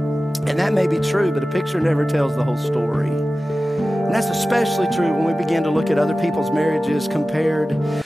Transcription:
Already playing: D3 A3 D4 A4 F5
0.43 D3
0.69 A4
0.97 D3 A3
1.54 A4
1.81 D3 A3
2.38 D3
2.64 A4
2.94 D3 A3
3.50 A4
3.77 G3 A#3 A#4 G5
4.34 G3
4.64 A#4
4.90 G3 A#3
5.47 A#4
5.74 G3 A#3 A5
6.33 G3
6.61 A#4
6.87 G3 A#3
7.43 A#4
7.72 D3 A3 A4 F5

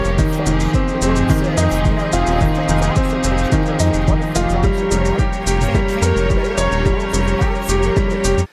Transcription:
Already playing: F3 G3 C#4 G4 A#4 C#5
0.05 F1, shaker
0.18 D#3 C4 D#4 G#4, kick, shaker
0.33 shaker
0.46 F1 D#3, shaker
0.60 shaker
0.74 C4, kick, shaker
0.88 shaker
1.01 F1 C4, shaker
1.16 mid tom, shaker
1.30 D#3, kick, shaker
1.44 shaker
1.57 F2 D#4, shaker
1.71 F1, shaker
1.85 D#3, kick, shaker
1.99 shaker
2.13 F1 F4, shaker
2.27 D#1, shaker
2.41 D#3, kick, shaker
2.55 shaker
2.68 F1 D#3, shaker
2.82 shaker
2.96 C4, kick, shaker
3.10 shaker
3.24 F1 C4, shaker
3.38 shaker
3.52 D#3, kick, shaker
3.66 shaker
3.80 F2 D#4, shaker
3.94 F1, shaker
4.08 D#3, kick, shaker
4.22 shaker
4.35 F1 F4, shaker
4.49 F1, shaker
4.63 G3 C#4 G4 A#4 C#5, kick, shaker
4.77 shaker
4.91 F1 G3, shaker
5.05 shaker
5.19 G4, kick, shaker
5.33 shaker
5.46 F1 G4, shaker
5.61 mid tom, shaker
5.75 G3, kick, shaker
5.89 shaker
6.02 F2 A#4, shaker
6.16 F1, shaker
6.30 G3, kick, shaker
6.44 shaker
6.58 F1 C#5, shaker
6.71 D#1, shaker
6.86 G3, kick, shaker
7.00 shaker
7.13 F1 G3, shaker
7.28 shaker
7.41 G4, kick, shaker
7.55 shaker
7.68 F1 G4, shaker
7.83 shaker
7.97 G3, kick, shaker
8.10 shaker
8.24 F1 G4, shaker
8.38 F2, shaker

